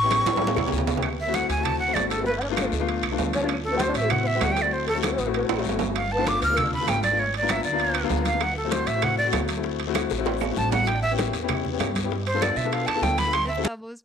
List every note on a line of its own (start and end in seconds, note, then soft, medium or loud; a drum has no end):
0.00 0.21 A1 loud
0.00 0.25 B3 medium
0.00 0.25 C#4 medium
0.00 0.25 E4 medium
0.00 0.73 C#6 loud
0.04 0.25 G4 loud
0.11 high bongo medium
0.11 high conga medium
0.11 high timbale medium
0.11 low timbale medium
0.11 short guiro medium
0.11 claves medium
0.25 0.55 A2 medium
0.25 high conga loud
0.25 high timbale medium
0.25 short guiro medium
0.34 0.56 B3 medium
0.34 0.56 C#4 medium
0.34 0.56 E4 medium
0.34 0.56 G4 medium
0.34 high conga medium
0.34 high timbale loud
0.42 high bongo medium
0.42 long guiro medium
0.47 high conga medium
0.47 low timbale medium
0.56 0.71 E2 medium
0.56 high bongo medium
0.56 low conga medium
0.56 high timbale medium
0.56 claves medium
0.65 0.87 B3 medium
0.65 0.87 C#4 medium
0.65 0.87 E4 medium
0.65 0.87 G4 medium
0.65 low conga medium
0.65 low timbale medium
0.72 1.44 D2 loud
0.72 high bongo medium
0.72 short guiro medium
0.77 low conga medium
0.77 low timbale medium
0.87 low bongo medium
0.87 low conga medium
0.87 low timbale medium
0.87 short guiro medium
0.96 1.04 B3 medium
0.96 1.04 C#4 medium
0.96 1.04 E4 medium
0.96 1.04 G4 medium
0.96 low conga medium
0.96 low timbale medium
1.03 high conga soft
1.03 high timbale medium
1.03 long guiro medium
1.03 claves medium
1.18 1.36 E5 medium
1.18 high conga soft
1.27 1.48 A3 medium
1.27 1.49 C4 medium
1.27 1.49 E4 medium
1.27 1.49 F#4 loud
1.34 1.50 F#5 medium
1.34 high conga medium
1.34 high timbale medium
1.34 low timbale medium
1.34 short guiro medium
1.49 1.92 D2 medium
1.49 1.65 G#5 medium
1.49 high conga soft
1.49 high timbale medium
1.49 short guiro medium
1.58 1.79 A3 medium
1.58 1.79 C4 medium
1.58 1.80 E4 medium
1.58 1.80 F#4 medium
1.64 1.78 A5 medium
1.64 high conga soft
1.64 low conga medium
1.64 high timbale medium
1.64 long guiro medium
1.64 claves medium
1.79 1.95 F#5 medium
1.79 high conga soft
1.88 2.10 A3 medium
1.88 2.10 C4 medium
1.88 2.10 E4 medium
1.88 2.10 F#4 medium
1.94 2.67 G1 medium
1.94 2.09 D5 medium
1.94 high conga medium
1.94 high timbale medium
1.94 low timbale medium
1.94 short guiro medium
1.94 claves medium
2.09 2.25 A4 medium
2.09 high timbale medium
2.09 short guiro medium
2.19 2.27 A3 medium
2.19 2.27 C4 medium
2.19 2.27 E4 medium
2.19 2.27 F#4 medium
2.26 2.35 B4 medium
2.26 high conga soft
2.26 long guiro medium
2.42 high conga soft
2.42 high timbale medium
2.50 2.71 A3 loud
2.50 2.72 B3 medium
2.50 2.72 D4 medium
2.50 2.72 F4 loud
2.57 high conga medium
2.57 high timbale medium
2.57 low timbale medium
2.57 short guiro medium
2.57 claves medium
2.72 3.01 D2 medium
2.72 short guiro medium
2.80 3.02 A3 loud
2.80 3.02 B3 medium
2.80 3.02 D4 medium
2.80 3.02 F4 loud
2.87 high conga soft
2.87 high timbale medium
2.87 long guiro medium
3.02 3.17 C2 medium
3.02 high conga soft
3.02 high timbale medium
3.02 claves medium
3.12 3.33 A3 medium
3.12 3.33 B3 medium
3.12 3.33 D4 medium
3.12 3.33 F4 medium
3.18 3.90 D2 medium
3.18 high conga medium
3.18 low timbale medium
3.18 short guiro medium
3.33 high conga medium
3.33 high timbale medium
3.33 short guiro medium
3.42 3.50 A3 medium
3.42 3.50 B3 medium
3.42 3.50 D4 medium
3.42 3.50 F4 medium
3.48 high conga soft
3.48 high timbale medium
3.48 long guiro medium
3.48 claves medium
3.64 3.81 A4 medium
3.64 high conga soft
3.72 3.94 A3 medium
3.72 3.94 C4 medium
3.72 3.94 E4 medium
3.72 3.94 F#4 medium
3.79 3.95 C5 medium
3.79 high conga medium
3.79 high timbale medium
3.79 low timbale medium
3.79 short guiro medium
3.94 4.38 A1 medium
3.94 4.13 E5 medium
3.94 high conga soft
3.94 high timbale medium
3.94 short guiro medium
4.03 4.25 A3 medium
4.03 4.25 C4 medium
4.03 4.25 E4 medium
4.03 4.25 F#4 medium
4.10 4.29 F#5 medium
4.10 high conga soft
4.10 low conga medium
4.10 high timbale medium
4.10 long guiro medium
4.10 claves medium
4.26 4.45 E5 medium
4.26 high conga soft
4.35 4.56 A3 medium
4.35 4.56 C4 medium
4.35 4.56 E4 medium
4.35 4.56 F#4 medium
4.41 5.12 D2 medium
4.41 4.53 F#5 medium
4.41 high conga medium
4.41 high timbale medium
4.41 low timbale medium
4.41 short guiro medium
4.41 claves medium
4.52 4.63 G5 medium
4.56 high timbale medium
4.56 short guiro medium
4.62 4.86 A3 medium
4.62 4.86 C4 medium
4.62 4.86 E4 medium
4.62 4.87 F#4 medium
4.62 4.75 D5 medium
4.71 4.87 C5 medium
4.71 high conga soft
4.71 long guiro medium
4.88 4.97 A4 medium
4.88 high conga soft
4.88 high timbale medium
4.95 5.17 A3 medium
4.95 5.17 C4 medium
4.95 5.17 E4 medium
4.95 5.18 F#4 medium
5.03 high conga medium
5.03 high timbale medium
5.03 low timbale medium
5.03 short guiro medium
5.03 claves medium
5.18 5.47 A1 medium
5.18 short guiro medium
5.26 5.48 A3 medium
5.26 5.48 C4 medium
5.26 5.48 E4 medium
5.26 5.48 F#4 loud
5.34 high conga soft
5.34 high timbale medium
5.34 long guiro medium
5.49 5.63 A1 medium
5.49 high conga soft
5.49 high timbale loud
5.49 claves medium
5.57 5.78 A3 medium
5.57 5.79 C4 medium
5.57 5.79 E4 medium
5.57 5.79 F#4 loud
5.57 high timbale medium
5.64 6.36 G1 medium
5.64 high conga medium
5.64 short guiro medium
5.69 low timbale medium
5.79 high conga medium
5.79 low timbale loud
5.79 short guiro medium
5.88 5.96 A3 medium
5.88 5.96 C4 medium
5.88 5.96 E4 medium
5.88 5.96 F#4 medium
5.95 6.13 F5 medium
5.95 high conga soft
5.95 high timbale medium
5.95 long guiro medium
5.95 claves medium
6.12 6.30 A5 medium
6.12 high conga soft
6.18 6.40 A3 medium
6.18 6.40 B3 medium
6.18 6.40 D4 medium
6.18 6.40 F4 medium
6.26 6.43 D6 loud
6.26 high conga loud
6.26 high timbale medium
6.26 low timbale medium
6.26 short guiro medium
6.41 6.84 D2 medium
6.41 6.59 F6 loud
6.41 high conga soft
6.41 high timbale medium
6.41 short guiro medium
6.50 6.71 A3 medium
6.50 6.71 B3 medium
6.50 6.71 D4 medium
6.50 6.72 F4 medium
6.57 6.72 E6 medium
6.57 high conga soft
6.57 low conga medium
6.57 high timbale medium
6.57 long guiro medium
6.57 claves medium
6.73 6.90 B5 medium
6.73 high conga soft
6.73 low conga medium
6.81 7.02 A3 medium
6.81 7.02 B3 medium
6.81 7.02 D4 medium
6.81 7.03 F4 medium
6.87 7.59 G#1 loud
6.87 7.03 G5 medium
6.87 high conga medium
6.87 high timbale medium
6.87 low timbale medium
6.87 short guiro medium
6.87 claves medium
7.03 7.21 D5 medium
7.03 high conga medium
7.03 high timbale medium
7.03 short guiro medium
7.12 7.19 A3 medium
7.12 7.19 B3 medium
7.12 7.19 D4 medium
7.12 7.19 F4 medium
7.17 7.34 C#5 medium
7.17 high conga soft
7.17 long guiro medium
7.34 7.52 D5 medium
7.34 high conga soft
7.34 high timbale medium
7.42 7.63 A#3 medium
7.42 7.64 B3 medium
7.42 7.64 D4 medium
7.42 7.64 F4 medium
7.48 7.64 E5 medium
7.48 high conga medium
7.48 high timbale medium
7.48 low timbale medium
7.48 short guiro medium
7.48 claves medium
7.63 8.07 D2 medium
7.63 8.07 D5 medium
7.63 short guiro medium
7.72 7.94 A#3 medium
7.72 7.94 B3 medium
7.72 7.94 D4 medium
7.72 7.95 F4 loud
7.79 high conga soft
7.79 high timbale medium
7.79 long guiro medium
7.94 high conga soft
7.94 high timbale medium
7.94 claves medium
8.03 8.25 A#3 medium
8.03 8.25 B3 medium
8.03 8.25 D4 medium
8.03 8.25 F4 loud
8.10 8.82 D2 medium
8.10 high conga medium
8.10 low timbale medium
8.10 short guiro medium
8.25 8.44 F5 medium
8.25 high conga medium
8.25 high timbale medium
8.25 short guiro medium
8.34 8.42 A#3 medium
8.34 8.42 B3 medium
8.34 8.42 D4 medium
8.34 8.42 F4 medium
8.40 8.57 F#5 medium
8.40 high bongo medium
8.40 high conga soft
8.40 high timbale medium
8.40 long guiro medium
8.40 claves medium
8.56 8.73 A4 medium
8.56 high conga soft
8.65 8.86 A3 medium
8.65 8.87 C4 medium
8.65 8.87 E4 medium
8.65 8.87 F#4 medium
8.71 8.88 C5 medium
8.71 high bongo medium
8.71 high conga loud
8.71 high timbale medium
8.71 low timbale medium
8.71 short guiro medium
8.86 9.30 A1 medium
8.86 9.05 E5 medium
8.86 high conga soft
8.86 high timbale medium
8.86 short guiro medium
8.95 9.17 A3 medium
8.95 9.17 C4 medium
8.95 9.17 E4 medium
8.95 9.17 F#4 medium
9.02 9.18 F#5 medium
9.02 high bongo medium
9.02 high conga soft
9.02 low conga medium
9.02 high timbale loud
9.02 long guiro medium
9.02 claves medium
9.18 9.28 D5 loud
9.18 high conga soft
9.25 9.47 A3 medium
9.25 9.48 C4 medium
9.25 9.48 E4 medium
9.25 9.48 F#4 medium
9.32 10.05 D2 loud
9.32 high bongo medium
9.32 low bongo medium
9.32 high conga medium
9.32 high timbale medium
9.32 low timbale medium
9.32 short guiro medium
9.32 claves medium
9.48 high timbale medium
9.48 short guiro medium
9.57 9.79 A3 medium
9.57 9.79 C4 medium
9.57 9.79 E4 medium
9.57 9.79 F#4 medium
9.63 high bongo medium
9.63 high conga soft
9.63 long guiro medium
9.80 high conga soft
9.80 high timbale medium
9.87 10.09 A3 loud
9.87 10.09 C4 medium
9.87 10.10 E4 medium
9.87 10.10 F#4 loud
9.95 high bongo loud
9.95 high conga medium
9.95 high timbale medium
9.95 low timbale medium
9.95 short guiro medium
9.95 claves medium
10.10 10.54 A1 medium
10.10 high bongo medium
10.10 short guiro medium
10.18 10.40 A3 medium
10.18 10.40 C4 medium
10.18 10.40 E4 loud
10.18 10.40 F#4 loud
10.25 high bongo medium
10.25 high conga soft
10.25 high timbale medium
10.25 long guiro medium
10.41 low bongo medium
10.41 high conga soft
10.41 low timbale medium
10.41 claves medium
10.50 10.71 A3 medium
10.50 10.71 C4 medium
10.50 10.72 E4 medium
10.50 10.72 F#4 medium
10.56 11.28 A1 medium
10.56 10.72 A5 medium
10.56 low bongo medium
10.56 high conga medium
10.56 short guiro medium
10.72 10.89 F#5 loud
10.72 low bongo medium
10.72 high conga medium
10.72 low timbale medium
10.72 short guiro medium
10.81 10.88 A3 medium
10.81 10.88 C4 medium
10.81 10.89 E4 medium
10.81 10.89 F#4 medium
10.87 11.02 G5 medium
10.87 high bongo medium
10.87 high conga soft
10.87 high timbale medium
10.87 long guiro medium
10.87 claves medium
11.02 11.12 E5 medium
11.02 high conga soft
11.11 11.33 B3 medium
11.11 11.33 C#4 medium
11.11 11.33 E4 medium
11.11 11.33 G4 medium
11.18 high bongo medium
11.18 high conga medium
11.18 high timbale medium
11.18 low timbale medium
11.18 short guiro medium
11.33 11.76 E2 medium
11.33 high conga soft
11.33 high timbale medium
11.33 short guiro medium
11.42 11.64 B3 medium
11.42 11.64 C#4 medium
11.42 11.64 E4 medium
11.42 11.64 G4 medium
11.48 high bongo medium
11.48 high conga soft
11.48 low conga medium
11.48 high timbale medium
11.48 long guiro medium
11.48 claves medium
11.65 high conga soft
11.65 low conga medium
11.72 11.94 B3 medium
11.72 11.94 C#4 medium
11.72 11.94 E4 medium
11.72 11.95 G4 medium
11.79 12.51 G2 medium
11.79 high bongo medium
11.79 low bongo medium
11.79 high conga medium
11.79 high timbale medium
11.79 low timbale medium
11.79 short guiro medium
11.79 claves medium
11.95 high conga medium
11.95 high timbale medium
11.95 short guiro medium
12.04 12.11 B3 medium
12.04 12.11 C#4 medium
12.04 12.12 E4 medium
12.04 12.12 G4 medium
12.11 high bongo medium
12.11 high conga soft
12.11 long guiro medium
12.27 12.44 C5 medium
12.27 high conga soft
12.27 high timbale medium
12.34 12.55 B3 medium
12.34 12.56 D4 medium
12.34 12.56 F4 medium
12.34 12.56 A4 medium
12.41 12.58 D5 medium
12.41 high bongo medium
12.41 high conga loud
12.41 high timbale medium
12.41 low timbale medium
12.41 short guiro medium
12.41 claves medium
12.56 12.85 B2 medium
12.56 12.75 E5 medium
12.56 high bongo soft
12.56 short guiro medium
12.64 12.86 B3 medium
12.64 12.87 D4 medium
12.64 12.87 F4 medium
12.64 12.87 A4 medium
12.72 12.88 F5 medium
12.72 high bongo medium
12.72 high conga soft
12.72 high timbale medium
12.72 long guiro medium
12.87 13.01 E2 medium
12.87 13.04 A5 loud
12.87 high bongo soft
12.87 high conga soft
12.87 high timbale medium
12.87 claves medium
12.95 13.17 B3 medium
12.95 13.17 D4 medium
12.95 13.18 F4 medium
12.95 13.18 A4 medium
13.02 13.68 D2 loud
13.02 13.20 G5 medium
13.02 high bongo medium
13.02 low bongo medium
13.02 high conga medium
13.02 low timbale medium
13.02 short guiro medium
13.18 13.35 B5 loud
13.18 high bongo soft
13.18 high conga medium
13.18 high timbale medium
13.18 short guiro medium
13.26 13.34 B3 medium
13.26 13.34 D4 medium
13.26 13.34 F4 medium
13.26 13.35 A4 medium
13.33 13.47 C6 medium
13.33 high bongo medium
13.33 high conga soft
13.33 high timbale medium
13.33 long guiro medium
13.33 claves medium
13.48 13.66 E5 medium
13.48 high conga soft
13.57 13.68 C4 medium
13.57 13.68 E4 medium
13.57 13.68 F#4 medium
13.57 13.68 A4 medium
13.64 13.68 A5 medium
13.64 high conga medium
13.64 high timbale medium
13.64 low timbale medium
13.64 short guiro medium